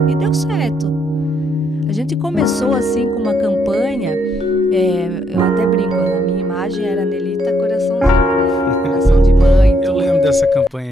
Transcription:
X:1
M:4/4
L:1/16
Q:"Swing 16ths" 1/4=90
K:Ebm
V:1 name="Vibraphone"
z16 | B3 d3 d2 B2 G4 z2 | B3 d B4 A4 d4 | B4 B4 d4 d4 |]
V:2 name="Tine electric piano"
[E,DEGB]12- [E,DEGB]2 [A,DEGB]2- | [A,DEGB]16 | [G,DFAB]16 | [DFGB]8- [DFGB]2 z6 |]
V:3 name="Analog synth bass" clef=bass
z16 | z16 | z16 | E,,, z4 z E,,,3 A,,, z6 |]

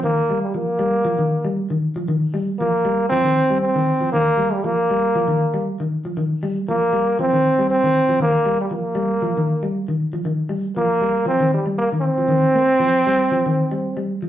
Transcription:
X:1
M:4/4
L:1/16
Q:"Swing 16ths" 1/4=118
K:Cm
V:1 name="Trombone"
B,3 G, B,8 z4 | z4 B,4 C4 C4 | B,3 G, B,8 z4 | z4 B,4 C4 C4 |
B,3 G, B,8 z4 | z4 B,4 C2 G,2 B,2 C2- | C12- C2 z2 |]
V:2 name="Clean electric guitar" clef=bass
E,2 G,2 F,2 G,2 F, E,2 G,2 E,2 F, | E,2 G,2 F,2 G,2 F, E,2 G,2 E,2 F, | E,2 G,2 F,2 G,2 F, E,2 G,2 E,2 F, | E,2 G,2 F,2 G,2 F, E,2 G,2 E,2 F, |
E,2 G,2 F,2 G,2 F, E,2 G,2 E,2 F, | E,2 G,2 F,2 G,2 F, E,2 G,2 E,2 F, | E,2 B,2 F,2 G,2 F, E,2 G,2 G,2 F, |]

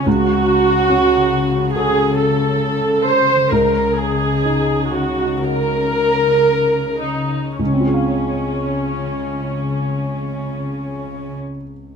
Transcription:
X:1
M:4/4
L:1/16
Q:1/4=60
K:Db
V:1 name="Viola section"
G8 A2 =A4 c2 | B2 A4 G2 B6 E2 | D16 |]
V:2 name="Grand piano"
D,,4 D4 [G=A]8 | D,,4 E4 [GB]8 | [D,,D,CFAf]16 |]
V:3 name="Cello section" clef=bass
D,16 | D,12- D,3 z | D,16 |]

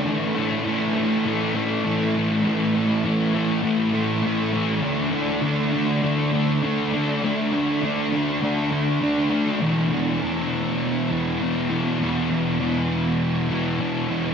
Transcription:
X:1
M:4/4
L:1/8
Q:1/4=100
K:Emix
V:1 name="Distorted electric guitar" clef=bass
[A,,E,A,] [E,A,] [A,,E,A,] [E,A,] [A,,E,A,] [E,A,] [A,,E,A,] [E,A,] | [A,,E,A,] [E,A,] [A,,E,A,] [E,A,] [A,,E,A,] [E,A,] [A,,E,A,] [E,A,] | [D,A,D] [A,D] [D,A,D] [A,D] [D,A,D] [A,D] [D,A,D] [A,D] | [D,A,D] [A,D] [D,A,D] [A,D] [D,A,D] [A,D] [D,A,D] [A,D] |
[E,,B,,E,] [B,,E,] [E,,B,,E,]3 [B,,E,] [E,,B,,E,] [B,,E,] | [E,,B,,E,] [B,,E,] [E,,B,,E,]3 [B,,E,] [E,,B,,E,] [B,,E,] |]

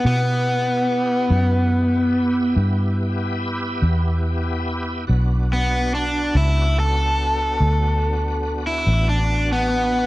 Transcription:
X:1
M:12/8
L:1/16
Q:3/8=48
K:Bm
V:1 name="Tonewheel organ"
[B,EG]24 | [B,DF]24 |]
V:2 name="Overdriven electric guitar"
B,12 z12 | z2 B,2 D2 E2 A8- A E2 D2 B,3 |]
V:3 name="Fingered electric bass" clef=bass
B,,6 F,,6 G,,6 E,,6 | B,,,6 C,,6 D,,6 A,,,6 |]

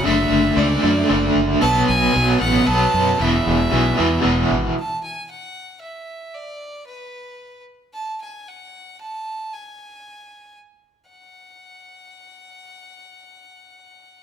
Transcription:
X:1
M:3/4
L:1/8
Q:1/4=114
K:Emix
V:1 name="Violin"
e2 d3 z | a g2 f a2 | e4- e z | a g f2 e2 |
d2 B3 z | a g f2 a2 | g4 z2 | f6- |
f6 |]
V:2 name="Overdriven electric guitar" clef=bass
[D,A,D]2 [D,A,D] [D,A,D] [D,A,D]2 | [B,,F,B,]2 [B,,F,B,] [B,,F,B,] [B,,F,B,]2 | [E,,B,,E,]2 [E,,B,,E,] [E,,B,,E,] [E,,B,,E,]2 | z6 |
z6 | z6 | z6 | z6 |
z6 |]
V:3 name="Fingered electric bass" clef=bass
F,,, F,,, C,, F,, F,,, F,,, | B,,, B,,, B,,, A,,, B,,, F,, | E,,, E,,, B,,, E,, E,,, G,,, | z6 |
z6 | z6 | z6 | z6 |
z6 |]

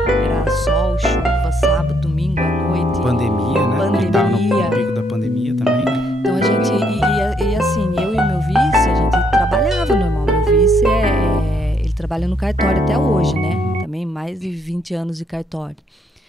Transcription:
X:1
M:4/4
L:1/8
Q:"Swing" 1/4=104
K:Ephr
V:1 name="Hollow-body jazz guitar"
B c d e f d z2 | z4 ^B E G B | B3 _e =e G B e | ^f A c e f g a f |
(3g d B G A ^G ^B z2 | z8 |]
V:2 name="Tonewheel organ"
[A,B,DFG] z2 [A,B,DFG] z4 | [^B,DEG^G]4- [B,DE=G^G] z3 | z6 [A,B,CEG] z | z6 [A,CDE^F] z |
z6 [^G,^B,DE=G] z | z3 [A,CDE^F]3 F F |]
V:3 name="Tonewheel organ" clef=bass
G,,,2 A,,,2 B,,,2 D,,2 | E,,2 F,,2 G,,2 ^G,,2 | A,,2 B,,2 C,2 A,,2 | (3D,, C,, A,,, E,, E,, D,,2 A,,,2 |
G,,,2 A,,,2 ^G,,,2 =G,,,2 | A,,, A,,, C,,2 D,,2 ^F,,2 |]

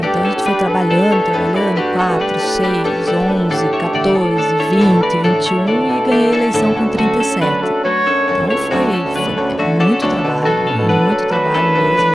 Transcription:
X:1
M:4/4
L:1/16
Q:1/4=138
K:Glyd
V:1 name="Trumpet"
G3 G3 A8 E2 | F4 G8- G2 z2 | G3 G3 A8 B2 | A4 A8- A2 z2 |
A4 B2 A2 c6 c2- | c2 z12 z2 | A3 A4- A B8 |]
V:2 name="Clean electric guitar"
[DG]2 [CA]2 [DB]4 [DA]2 [Ec]4 [Fd]2 | [DG]2 [CA]2 [DB]4 [DG]2 [CA]2 [DA]4 | [DA]2 [Ec]2 [Ad]4 [DA]2 [Ec]4 [Fd]2 | [DA]2 [Ec]2 [Ad]4 [DG]2 [CA]2 [CA]4 |
[A,F]2 [CA]2 [DB]4 [A,F]2 [CA]4 [Ec]2 | [A,F]2 [CA]2 [DB]4 [A,F]2 [CA]2 [DA]4 | [A,F]2 [CA]2 [DB]4 [A,F]2 [CA]4 [DB]2 |]
V:3 name="Upright piano"
[DGA]2 [DGB]2 [DGA]2 [DGB]2 [DGB]2 [DGA]2 [DGB]2 [DGA]2 | [DGB]2 [DGA]2 [DGA]2 [DGB]2 [DGB]2 [DGA]2 [DGA]2 [DGB]2 | [DEA]2 [DEA]2 [DEA]2 [DEA]2 [DEA]2 [DEA]2 [DEA]2 [DEA]2 | [DEA]2 [DEA]2 [DEF]2 [DEA]2 [DEA]2 [DEA]2 [DEA]2 [DFc]2- |
[DFc]2 [DFc]2 [DFc]2 [DFe]2 [DFB]2 [DFc]2 [DFc]2 [DFA]2 | [DFc]2 [DFc]2 [DFc]2 [DFc]2 [DFe]2 [DFd]2 [DFc]2 [DAB]2- | [DAB]2 [DAB]2 [DAB]2 [DAB]2 [DAd]2 [DAB]2 [DAB]2 [DAB]2 |]
V:4 name="Steel-string acoustic guitar"
[G,A,DA]2 [A,DA]2 [G,A,DA]2 [A,DA]2 [G,A,DA]2 [A,DA]2 [G,A,DA]2 [A,DA]2 | [G,A,DA]2 [A,DA]2 [G,A,DA]2 [A,DA]2 [G,A,DA]2 [A,DA]2 [G,A,DA]2 [A,DA]2 | [A,,D,E,A,DA]2 [E,A,DA]2 [A,,D,E,A,DA]2 [E,A,DA]2 [E,A,DA]2 [E,A,DA]2 [A,,D,E,A,DA]2 [E,A,DA]2 | [A,,D,E,A,DA]2 [E,A,DA]2 [A,,D,E,A,DA]2 [E,A,DA]2 [E,A,DA]2 [E,A,DA]2 [A,,D,E,A,DA]2 [A,CA]2 |
[D,F,A,CA]2 [A,CA]2 [D,F,A,CA]2 [A,CA]2 [F,A,CA]2 [A,CA]2 [D,F,A,CA]2 [A,CA]2 | [D,F,A,CA]2 [A,CA]2 [D,F,A,CA]2 [A,CA]2 [F,A,CA]2 [A,CA]2 [D,F,A,CA]2 [A,DA]2 | [B,,F,A,DA]2 [A,DA]2 [B,,F,A,DA]2 [A,DA]2 [F,A,DA]2 [A,DA]2 [B,,F,A,DA]2 [A,DA]2 |]
V:5 name="Bassoon" clef=bass
G,,3 A,, G,2 G,,4 G,,2 A,,2 F,,2 | G,,2 z G,,3 A,,2 G,2 G,,2 G,,2 F,,2 | A,,3 B,, A,2 A,,4 A,,2 B,,2 G,,2 | A,,2 z A,,3 B,,2 A,2 z2 A,,2 D,,2- |
D,,3 A,, D,2 F,4 F,,2 F,,2 C,,2 | D,,2 z D,,3 D,,2 D,2 D,2 D,,2 B,,2- | B,,3 B,, B,2 F,4 F,,2 F,,2 A,,2 |]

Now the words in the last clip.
Então, a gente foi trabalhando, trabalhando, 4, 6, 11, 14, 20, 21 e ganhei a eleição com 37. Então foi, foi muito trabalho, uhum. muito trabalho mesmo.